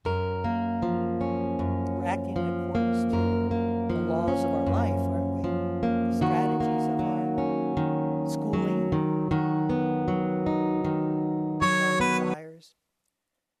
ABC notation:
X:1
M:4/4
L:1/8
Q:"Swing 16ths" 1/4=78
K:F#
V:1 name="Harmonica"
z8 | z8 | z8 | z6 c B |]
V:2 name="Steel-string acoustic guitar" clef=bass
[F,,A] A, E, C F,,2 E, A, | [F,,A] A, E, C F,,2 E, A, | [D,F] A, F, C D,2 F, D, | [D,F] B, F, D D,2 F, B, |]